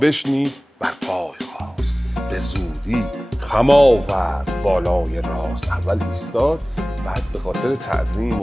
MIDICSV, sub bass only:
0, 0, Header, 1, 2, 480
1, 0, Start_track
1, 0, Key_signature, -5, "minor"
1, 0, Tempo, 768246
1, 1113, Time_signature, 4, 2, 24, 8
1, 5243, End_track
2, 0, Start_track
2, 0, Title_t, "Sub bass"
2, 0, Program_c, 0, 38
2, 1118, Note_on_c, 0, 34, 98
2, 1570, Note_off_c, 0, 34, 0
2, 1601, Note_on_c, 0, 29, 84
2, 1937, Note_off_c, 0, 29, 0
2, 2204, Note_on_c, 0, 29, 109
2, 2307, Note_off_c, 0, 29, 0
2, 2322, Note_on_c, 0, 29, 102
2, 2537, Note_off_c, 0, 29, 0
2, 2557, Note_on_c, 0, 36, 84
2, 2775, Note_off_c, 0, 36, 0
2, 2801, Note_on_c, 0, 32, 95
2, 3017, Note_off_c, 0, 32, 0
2, 3036, Note_on_c, 0, 34, 105
2, 3489, Note_off_c, 0, 34, 0
2, 3523, Note_on_c, 0, 41, 90
2, 3858, Note_off_c, 0, 41, 0
2, 4127, Note_on_c, 0, 29, 107
2, 4228, Note_off_c, 0, 29, 0
2, 4245, Note_on_c, 0, 32, 102
2, 4459, Note_off_c, 0, 32, 0
2, 4478, Note_on_c, 0, 29, 94
2, 4695, Note_off_c, 0, 29, 0
2, 4960, Note_on_c, 0, 34, 107
2, 5243, Note_off_c, 0, 34, 0
2, 5243, End_track
0, 0, End_of_file